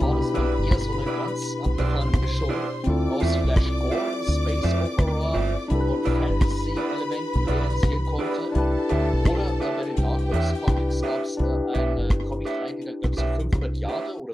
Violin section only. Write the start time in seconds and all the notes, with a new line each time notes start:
0.00 B4 B5
1.77 C5 C6
2.85 D5 D6
5.71 B4 B5
8.55 A4 A5
9.98 G4 G5